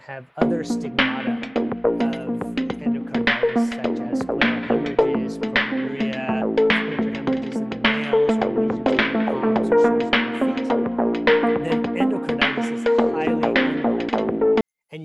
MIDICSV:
0, 0, Header, 1, 4, 480
1, 0, Start_track
1, 0, Tempo, 571429
1, 349, Time_signature, 4, 2, 24, 8
1, 12272, End_track
2, 0, Start_track
2, 0, Title_t, "Synth pluck"
2, 0, Program_c, 0, 84
2, 348, Note_on_c, 0, 58, 99
2, 393, Note_off_c, 0, 58, 0
2, 587, Note_on_c, 0, 58, 76
2, 632, Note_off_c, 0, 58, 0
2, 827, Note_on_c, 0, 60, 81
2, 902, Note_off_c, 0, 60, 0
2, 1068, Note_on_c, 0, 58, 77
2, 1113, Note_off_c, 0, 58, 0
2, 1308, Note_on_c, 0, 58, 92
2, 1382, Note_off_c, 0, 58, 0
2, 1547, Note_on_c, 0, 70, 75
2, 1592, Note_off_c, 0, 70, 0
2, 1682, Note_on_c, 0, 58, 97
2, 1717, Note_off_c, 0, 58, 0
2, 1921, Note_on_c, 0, 58, 73
2, 1957, Note_off_c, 0, 58, 0
2, 2162, Note_on_c, 0, 60, 72
2, 2221, Note_off_c, 0, 60, 0
2, 2402, Note_on_c, 0, 58, 75
2, 2438, Note_off_c, 0, 58, 0
2, 2642, Note_on_c, 0, 58, 93
2, 2701, Note_off_c, 0, 58, 0
2, 2882, Note_on_c, 0, 70, 74
2, 2917, Note_off_c, 0, 70, 0
2, 2987, Note_on_c, 0, 58, 102
2, 3032, Note_off_c, 0, 58, 0
2, 3226, Note_on_c, 0, 58, 75
2, 3272, Note_off_c, 0, 58, 0
2, 3467, Note_on_c, 0, 60, 73
2, 3542, Note_off_c, 0, 60, 0
2, 3708, Note_on_c, 0, 58, 81
2, 3753, Note_off_c, 0, 58, 0
2, 3948, Note_on_c, 0, 58, 100
2, 4022, Note_off_c, 0, 58, 0
2, 4188, Note_on_c, 0, 69, 83
2, 4233, Note_off_c, 0, 69, 0
2, 4322, Note_on_c, 0, 57, 98
2, 4357, Note_off_c, 0, 57, 0
2, 4562, Note_on_c, 0, 57, 74
2, 4597, Note_off_c, 0, 57, 0
2, 4801, Note_on_c, 0, 60, 68
2, 4860, Note_off_c, 0, 60, 0
2, 5041, Note_on_c, 0, 57, 74
2, 5077, Note_off_c, 0, 57, 0
2, 5281, Note_on_c, 0, 57, 100
2, 5340, Note_off_c, 0, 57, 0
2, 5522, Note_on_c, 0, 69, 75
2, 5558, Note_off_c, 0, 69, 0
2, 5628, Note_on_c, 0, 57, 100
2, 5673, Note_off_c, 0, 57, 0
2, 5868, Note_on_c, 0, 57, 73
2, 5913, Note_off_c, 0, 57, 0
2, 6108, Note_on_c, 0, 60, 83
2, 6183, Note_off_c, 0, 60, 0
2, 6347, Note_on_c, 0, 57, 73
2, 6392, Note_off_c, 0, 57, 0
2, 6588, Note_on_c, 0, 57, 101
2, 6662, Note_off_c, 0, 57, 0
2, 6828, Note_on_c, 0, 69, 77
2, 6873, Note_off_c, 0, 69, 0
2, 6962, Note_on_c, 0, 57, 96
2, 6997, Note_off_c, 0, 57, 0
2, 7203, Note_on_c, 0, 57, 73
2, 7238, Note_off_c, 0, 57, 0
2, 7443, Note_on_c, 0, 60, 74
2, 7501, Note_off_c, 0, 60, 0
2, 7683, Note_on_c, 0, 57, 76
2, 7718, Note_off_c, 0, 57, 0
2, 7923, Note_on_c, 0, 57, 100
2, 7981, Note_off_c, 0, 57, 0
2, 8162, Note_on_c, 0, 70, 76
2, 8198, Note_off_c, 0, 70, 0
2, 8268, Note_on_c, 0, 58, 99
2, 8313, Note_off_c, 0, 58, 0
2, 8508, Note_on_c, 0, 58, 79
2, 8553, Note_off_c, 0, 58, 0
2, 8747, Note_on_c, 0, 60, 76
2, 8822, Note_off_c, 0, 60, 0
2, 8987, Note_on_c, 0, 58, 80
2, 9032, Note_off_c, 0, 58, 0
2, 9228, Note_on_c, 0, 58, 75
2, 9339, Note_off_c, 0, 58, 0
2, 9468, Note_on_c, 0, 70, 84
2, 9513, Note_off_c, 0, 70, 0
2, 9602, Note_on_c, 0, 58, 96
2, 9637, Note_off_c, 0, 58, 0
2, 9842, Note_on_c, 0, 58, 75
2, 9877, Note_off_c, 0, 58, 0
2, 10082, Note_on_c, 0, 60, 76
2, 10141, Note_off_c, 0, 60, 0
2, 10322, Note_on_c, 0, 58, 76
2, 10358, Note_off_c, 0, 58, 0
2, 10562, Note_on_c, 0, 58, 73
2, 10650, Note_off_c, 0, 58, 0
2, 10803, Note_on_c, 0, 70, 73
2, 10838, Note_off_c, 0, 70, 0
2, 10907, Note_on_c, 0, 58, 95
2, 10952, Note_off_c, 0, 58, 0
2, 11147, Note_on_c, 0, 58, 72
2, 11192, Note_off_c, 0, 58, 0
2, 11387, Note_on_c, 0, 60, 81
2, 11462, Note_off_c, 0, 60, 0
2, 11628, Note_on_c, 0, 58, 76
2, 11673, Note_off_c, 0, 58, 0
2, 11867, Note_on_c, 0, 57, 80
2, 11979, Note_off_c, 0, 57, 0
2, 12107, Note_on_c, 0, 69, 74
2, 12152, Note_off_c, 0, 69, 0
2, 12242, Note_on_c, 0, 57, 102
2, 12272, Note_off_c, 0, 57, 0
2, 12272, End_track
3, 0, Start_track
3, 0, Title_t, "Acid bass"
3, 0, Program_c, 1, 38
3, 348, Note_on_c, 1, 34, 91
3, 723, Note_on_c, 1, 29, 88
3, 735, Note_off_c, 1, 34, 0
3, 1281, Note_off_c, 1, 29, 0
3, 1310, Note_on_c, 1, 29, 95
3, 1422, Note_off_c, 1, 29, 0
3, 1550, Note_on_c, 1, 34, 86
3, 2643, Note_on_c, 1, 29, 91
3, 2656, Note_off_c, 1, 34, 0
3, 3202, Note_off_c, 1, 29, 0
3, 3229, Note_on_c, 1, 29, 101
3, 3569, Note_off_c, 1, 29, 0
3, 3603, Note_on_c, 1, 34, 88
3, 3922, Note_off_c, 1, 34, 0
3, 3949, Note_on_c, 1, 34, 93
3, 4155, Note_off_c, 1, 34, 0
3, 4189, Note_on_c, 1, 33, 92
3, 4564, Note_on_c, 1, 28, 90
3, 4577, Note_off_c, 1, 33, 0
3, 5150, Note_on_c, 1, 31, 95
3, 5162, Note_off_c, 1, 28, 0
3, 5262, Note_off_c, 1, 31, 0
3, 5390, Note_on_c, 1, 33, 87
3, 6483, Note_on_c, 1, 28, 93
3, 6495, Note_off_c, 1, 33, 0
3, 7041, Note_off_c, 1, 28, 0
3, 7068, Note_on_c, 1, 31, 100
3, 7408, Note_off_c, 1, 31, 0
3, 7442, Note_on_c, 1, 33, 92
3, 7761, Note_off_c, 1, 33, 0
3, 7788, Note_on_c, 1, 28, 96
3, 7995, Note_off_c, 1, 28, 0
3, 8028, Note_on_c, 1, 34, 95
3, 8403, Note_on_c, 1, 29, 95
3, 8415, Note_off_c, 1, 34, 0
3, 8961, Note_off_c, 1, 29, 0
3, 8989, Note_on_c, 1, 29, 92
3, 9102, Note_off_c, 1, 29, 0
3, 9228, Note_on_c, 1, 34, 83
3, 10323, Note_on_c, 1, 29, 91
3, 10335, Note_off_c, 1, 34, 0
3, 10881, Note_off_c, 1, 29, 0
3, 10909, Note_on_c, 1, 29, 102
3, 11249, Note_off_c, 1, 29, 0
3, 11282, Note_on_c, 1, 34, 93
3, 11601, Note_off_c, 1, 34, 0
3, 11629, Note_on_c, 1, 34, 94
3, 11835, Note_off_c, 1, 34, 0
3, 11869, Note_on_c, 1, 33, 95
3, 12243, Note_on_c, 1, 28, 96
3, 12256, Note_off_c, 1, 33, 0
3, 12272, Note_off_c, 1, 28, 0
3, 12272, End_track
4, 0, Start_track
4, 0, Title_t, "Drums"
4, 348, Note_on_c, 9, 36, 99
4, 349, Note_on_c, 9, 42, 53
4, 432, Note_off_c, 9, 36, 0
4, 433, Note_off_c, 9, 42, 0
4, 829, Note_on_c, 9, 38, 113
4, 829, Note_on_c, 9, 42, 64
4, 913, Note_off_c, 9, 38, 0
4, 913, Note_off_c, 9, 42, 0
4, 1204, Note_on_c, 9, 42, 64
4, 1288, Note_off_c, 9, 42, 0
4, 1310, Note_on_c, 9, 42, 55
4, 1394, Note_off_c, 9, 42, 0
4, 1442, Note_on_c, 9, 36, 99
4, 1526, Note_off_c, 9, 36, 0
4, 1684, Note_on_c, 9, 42, 65
4, 1768, Note_off_c, 9, 42, 0
4, 1789, Note_on_c, 9, 42, 50
4, 1873, Note_off_c, 9, 42, 0
4, 2028, Note_on_c, 9, 36, 95
4, 2112, Note_off_c, 9, 36, 0
4, 2163, Note_on_c, 9, 42, 67
4, 2247, Note_off_c, 9, 42, 0
4, 2267, Note_on_c, 9, 36, 102
4, 2269, Note_on_c, 9, 42, 53
4, 2351, Note_off_c, 9, 36, 0
4, 2353, Note_off_c, 9, 42, 0
4, 2642, Note_on_c, 9, 36, 78
4, 2642, Note_on_c, 9, 42, 62
4, 2669, Note_off_c, 9, 36, 0
4, 2669, Note_on_c, 9, 36, 64
4, 2695, Note_off_c, 9, 36, 0
4, 2695, Note_on_c, 9, 36, 53
4, 2722, Note_off_c, 9, 36, 0
4, 2722, Note_on_c, 9, 36, 42
4, 2726, Note_off_c, 9, 42, 0
4, 2748, Note_on_c, 9, 38, 115
4, 2748, Note_on_c, 9, 42, 54
4, 2806, Note_off_c, 9, 36, 0
4, 2832, Note_off_c, 9, 38, 0
4, 2832, Note_off_c, 9, 42, 0
4, 3123, Note_on_c, 9, 42, 66
4, 3207, Note_off_c, 9, 42, 0
4, 3228, Note_on_c, 9, 42, 54
4, 3312, Note_off_c, 9, 42, 0
4, 3535, Note_on_c, 9, 36, 114
4, 3619, Note_off_c, 9, 36, 0
4, 3709, Note_on_c, 9, 38, 109
4, 3709, Note_on_c, 9, 42, 65
4, 3793, Note_off_c, 9, 38, 0
4, 3793, Note_off_c, 9, 42, 0
4, 4083, Note_on_c, 9, 42, 63
4, 4167, Note_off_c, 9, 42, 0
4, 4189, Note_on_c, 9, 42, 53
4, 4273, Note_off_c, 9, 42, 0
4, 4323, Note_on_c, 9, 36, 103
4, 4407, Note_off_c, 9, 36, 0
4, 4563, Note_on_c, 9, 42, 64
4, 4647, Note_off_c, 9, 42, 0
4, 4668, Note_on_c, 9, 38, 124
4, 4668, Note_on_c, 9, 42, 50
4, 4752, Note_off_c, 9, 38, 0
4, 4752, Note_off_c, 9, 42, 0
4, 5043, Note_on_c, 9, 42, 65
4, 5127, Note_off_c, 9, 42, 0
4, 5149, Note_on_c, 9, 42, 53
4, 5233, Note_off_c, 9, 42, 0
4, 5283, Note_on_c, 9, 36, 104
4, 5367, Note_off_c, 9, 36, 0
4, 5523, Note_on_c, 9, 42, 63
4, 5607, Note_off_c, 9, 42, 0
4, 5628, Note_on_c, 9, 38, 117
4, 5628, Note_on_c, 9, 42, 50
4, 5712, Note_off_c, 9, 38, 0
4, 5712, Note_off_c, 9, 42, 0
4, 5868, Note_on_c, 9, 36, 102
4, 5952, Note_off_c, 9, 36, 0
4, 6004, Note_on_c, 9, 42, 64
4, 6088, Note_off_c, 9, 42, 0
4, 6108, Note_on_c, 9, 36, 104
4, 6109, Note_on_c, 9, 42, 49
4, 6154, Note_off_c, 9, 42, 0
4, 6154, Note_on_c, 9, 42, 39
4, 6189, Note_off_c, 9, 42, 0
4, 6189, Note_on_c, 9, 42, 31
4, 6192, Note_off_c, 9, 36, 0
4, 6243, Note_off_c, 9, 42, 0
4, 6243, Note_on_c, 9, 42, 26
4, 6270, Note_off_c, 9, 42, 0
4, 6270, Note_on_c, 9, 42, 20
4, 6314, Note_off_c, 9, 42, 0
4, 6314, Note_on_c, 9, 42, 18
4, 6398, Note_off_c, 9, 42, 0
4, 6482, Note_on_c, 9, 36, 83
4, 6484, Note_on_c, 9, 42, 61
4, 6566, Note_off_c, 9, 36, 0
4, 6568, Note_off_c, 9, 42, 0
4, 6591, Note_on_c, 9, 38, 116
4, 6591, Note_on_c, 9, 42, 22
4, 6671, Note_off_c, 9, 42, 0
4, 6671, Note_on_c, 9, 42, 32
4, 6675, Note_off_c, 9, 38, 0
4, 6750, Note_off_c, 9, 42, 0
4, 6750, Note_on_c, 9, 42, 39
4, 6834, Note_off_c, 9, 42, 0
4, 6964, Note_on_c, 9, 42, 60
4, 7048, Note_off_c, 9, 42, 0
4, 7070, Note_on_c, 9, 42, 50
4, 7154, Note_off_c, 9, 42, 0
4, 7308, Note_on_c, 9, 36, 112
4, 7392, Note_off_c, 9, 36, 0
4, 7443, Note_on_c, 9, 42, 59
4, 7461, Note_off_c, 9, 42, 0
4, 7461, Note_on_c, 9, 42, 49
4, 7469, Note_off_c, 9, 42, 0
4, 7469, Note_on_c, 9, 42, 41
4, 7496, Note_off_c, 9, 42, 0
4, 7496, Note_on_c, 9, 42, 34
4, 7514, Note_off_c, 9, 42, 0
4, 7514, Note_on_c, 9, 42, 27
4, 7531, Note_off_c, 9, 42, 0
4, 7531, Note_on_c, 9, 42, 22
4, 7549, Note_on_c, 9, 38, 118
4, 7615, Note_off_c, 9, 42, 0
4, 7633, Note_off_c, 9, 38, 0
4, 8028, Note_on_c, 9, 36, 98
4, 8029, Note_on_c, 9, 42, 47
4, 8112, Note_off_c, 9, 36, 0
4, 8113, Note_off_c, 9, 42, 0
4, 8403, Note_on_c, 9, 42, 58
4, 8487, Note_off_c, 9, 42, 0
4, 8509, Note_on_c, 9, 38, 114
4, 8509, Note_on_c, 9, 42, 48
4, 8593, Note_off_c, 9, 38, 0
4, 8593, Note_off_c, 9, 42, 0
4, 8883, Note_on_c, 9, 42, 61
4, 8967, Note_off_c, 9, 42, 0
4, 8988, Note_on_c, 9, 42, 49
4, 9072, Note_off_c, 9, 42, 0
4, 9122, Note_on_c, 9, 36, 98
4, 9206, Note_off_c, 9, 36, 0
4, 9363, Note_on_c, 9, 42, 60
4, 9447, Note_off_c, 9, 42, 0
4, 9469, Note_on_c, 9, 38, 115
4, 9469, Note_on_c, 9, 42, 45
4, 9553, Note_off_c, 9, 38, 0
4, 9553, Note_off_c, 9, 42, 0
4, 9708, Note_on_c, 9, 36, 100
4, 9792, Note_off_c, 9, 36, 0
4, 9844, Note_on_c, 9, 42, 62
4, 9928, Note_off_c, 9, 42, 0
4, 9948, Note_on_c, 9, 36, 94
4, 9949, Note_on_c, 9, 42, 49
4, 10032, Note_off_c, 9, 36, 0
4, 10033, Note_off_c, 9, 42, 0
4, 10323, Note_on_c, 9, 36, 76
4, 10323, Note_on_c, 9, 42, 59
4, 10407, Note_off_c, 9, 36, 0
4, 10407, Note_off_c, 9, 42, 0
4, 10429, Note_on_c, 9, 38, 105
4, 10429, Note_on_c, 9, 42, 50
4, 10513, Note_off_c, 9, 38, 0
4, 10513, Note_off_c, 9, 42, 0
4, 10803, Note_on_c, 9, 42, 59
4, 10887, Note_off_c, 9, 42, 0
4, 10908, Note_on_c, 9, 42, 50
4, 10992, Note_off_c, 9, 42, 0
4, 11148, Note_on_c, 9, 36, 112
4, 11232, Note_off_c, 9, 36, 0
4, 11282, Note_on_c, 9, 42, 62
4, 11366, Note_off_c, 9, 42, 0
4, 11388, Note_on_c, 9, 38, 103
4, 11388, Note_on_c, 9, 42, 46
4, 11472, Note_off_c, 9, 38, 0
4, 11472, Note_off_c, 9, 42, 0
4, 11762, Note_on_c, 9, 42, 59
4, 11833, Note_off_c, 9, 42, 0
4, 11833, Note_on_c, 9, 42, 48
4, 11868, Note_off_c, 9, 42, 0
4, 11868, Note_on_c, 9, 42, 51
4, 11913, Note_off_c, 9, 42, 0
4, 11913, Note_on_c, 9, 42, 39
4, 11997, Note_off_c, 9, 42, 0
4, 12002, Note_on_c, 9, 36, 91
4, 12086, Note_off_c, 9, 36, 0
4, 12242, Note_on_c, 9, 42, 63
4, 12272, Note_off_c, 9, 42, 0
4, 12272, End_track
0, 0, End_of_file